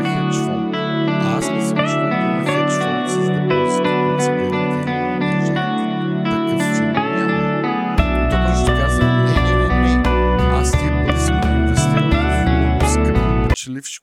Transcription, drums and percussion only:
7.98 cajon bass
8.67 cajon slap
9.01 cajon bass
9.36 cajon bass
10.05 cajon slap
10.39 cajon bass
10.73 cajon bass
11.42 cajon slap
11.77 cajon bass
12.11 cajon bass
12.80 cajon slap
13.16 cajon bass
13.50 cajon bass

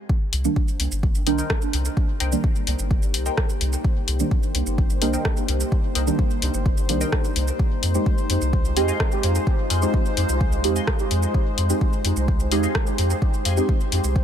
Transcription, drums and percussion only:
0.09 kick
0.33 open hi-hat
0.45 shaker
0.56 kick
0.68 shaker
0.80 open hi-hat
0.92 shaker
1.03 kick
1.15 shaker
1.27 open hi-hat
1.38 shaker
1.50 kick, cross-stick
1.62 shaker
1.73 open hi-hat
1.85 shaker
1.97 kick
2.20 open hi-hat
2.32 shaker
2.44 kick
2.56 shaker
2.67 open hi-hat
2.79 shaker
2.91 kick
3.02 shaker
3.14 open hi-hat
3.26 shaker
3.37 kick, cross-stick
3.49 shaker
3.61 open hi-hat
3.73 shaker
3.84 kick
4.08 open hi-hat
4.20 shaker
4.31 kick
4.43 shaker
4.55 open hi-hat
4.67 shaker
4.78 kick
4.90 shaker
5.02 open hi-hat
5.13 shaker
5.25 kick, cross-stick
5.37 shaker
5.48 open hi-hat
5.60 shaker
5.72 kick
5.95 open hi-hat
6.07 shaker
6.19 kick
6.31 shaker
6.42 open hi-hat
6.54 shaker
6.66 kick
6.77 shaker
6.89 open hi-hat
7.01 shaker
7.12 kick, cross-stick
7.24 shaker
7.36 open hi-hat
7.48 shaker
7.59 kick
7.83 open hi-hat
7.95 shaker
8.06 kick
8.18 shaker
8.30 open hi-hat
8.41 shaker
8.53 kick
8.65 shaker
8.77 open hi-hat
8.88 shaker
9.00 kick, cross-stick
9.12 shaker
9.23 open hi-hat
9.35 shaker
9.47 kick
9.70 open hi-hat
9.82 shaker
9.94 kick
10.05 shaker
10.17 open hi-hat
10.29 shaker
10.41 kick
10.52 shaker
10.64 open hi-hat
10.76 shaker
10.87 kick, cross-stick
10.99 shaker
11.11 open hi-hat
11.23 shaker
11.34 kick
11.58 open hi-hat
11.70 shaker
11.81 kick
11.93 shaker
12.05 open hi-hat
12.16 shaker
12.28 kick
12.40 shaker
12.52 open hi-hat
12.63 shaker
12.75 kick, cross-stick
12.87 shaker
12.98 open hi-hat
13.10 shaker
13.22 kick
13.34 shaker
13.45 open hi-hat
13.57 shaker
13.69 kick
13.81 shaker
13.92 open hi-hat
14.04 shaker
14.16 kick

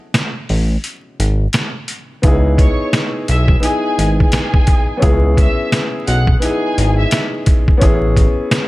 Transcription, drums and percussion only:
0.14 snare, closed hi-hat
0.49 open hi-hat
0.84 closed hi-hat
1.20 closed hi-hat
1.53 snare, closed hi-hat
1.88 closed hi-hat
2.23 kick, closed hi-hat
2.58 kick, closed hi-hat
2.93 snare, closed hi-hat
3.28 closed hi-hat
3.48 kick
3.63 closed hi-hat
3.99 closed hi-hat
4.20 kick
4.32 snare, closed hi-hat
4.54 kick
4.67 kick, closed hi-hat
5.02 kick, closed hi-hat
5.37 kick, closed hi-hat
5.72 snare, closed hi-hat
6.08 closed hi-hat
6.27 kick
6.42 closed hi-hat
6.78 closed hi-hat
7.11 snare, closed hi-hat
7.46 kick, closed hi-hat
7.68 kick
7.81 kick, closed hi-hat
8.17 kick, closed hi-hat
8.51 snare, closed hi-hat

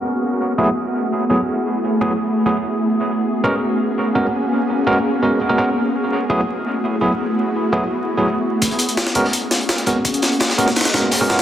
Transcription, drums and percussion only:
8.62 kick, closed hi-hat
8.71 closed hi-hat
8.79 closed hi-hat
8.89 closed hi-hat
8.97 snare, closed hi-hat
9.07 snare
9.15 kick, closed hi-hat
9.25 snare
9.33 closed hi-hat
9.51 snare, closed hi-hat
9.61 closed hi-hat
9.69 snare, closed hi-hat
9.78 snare, closed hi-hat
9.86 kick, closed hi-hat
10.05 kick, closed hi-hat
10.14 closed hi-hat
10.22 snare, closed hi-hat
10.32 closed hi-hat
10.40 snare, closed hi-hat, open hi-hat
10.50 snare
10.59 closed hi-hat
10.68 snare
10.76 snare, closed hi-hat
10.81 snare, closed hi-hat
10.85 snare, closed hi-hat
10.94 snare, closed hi-hat
11.11 snare, closed hi-hat, open hi-hat
11.21 snare
11.30 snare, closed hi-hat

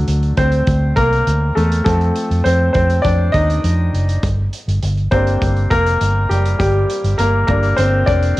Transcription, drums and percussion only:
0.08 closed hi-hat
0.23 closed hi-hat
0.37 kick, closed hi-hat
0.52 closed hi-hat
0.67 kick, closed hi-hat
0.97 kick, closed hi-hat
1.13 closed hi-hat
1.27 closed hi-hat
1.57 closed hi-hat
1.72 closed hi-hat
1.86 kick, closed hi-hat
2.01 closed hi-hat
2.16 closed hi-hat
2.31 closed hi-hat
2.46 closed hi-hat
2.74 kick, closed hi-hat
2.90 closed hi-hat
3.05 kick, closed hi-hat
3.34 kick, closed hi-hat
3.50 closed hi-hat
3.64 closed hi-hat
3.94 closed hi-hat
4.09 closed hi-hat
4.23 kick, closed hi-hat
4.53 closed hi-hat
4.69 closed hi-hat
4.83 closed hi-hat
4.97 closed hi-hat
5.12 kick, closed hi-hat
5.27 closed hi-hat
5.42 kick, closed hi-hat
5.57 closed hi-hat
5.71 kick, closed hi-hat
5.86 closed hi-hat
6.01 closed hi-hat
6.31 closed hi-hat
6.45 closed hi-hat
6.60 kick, closed hi-hat
6.90 closed hi-hat
7.04 closed hi-hat
7.19 closed hi-hat
7.48 kick, closed hi-hat
7.63 closed hi-hat
7.78 closed hi-hat
8.08 kick, closed hi-hat
8.23 closed hi-hat

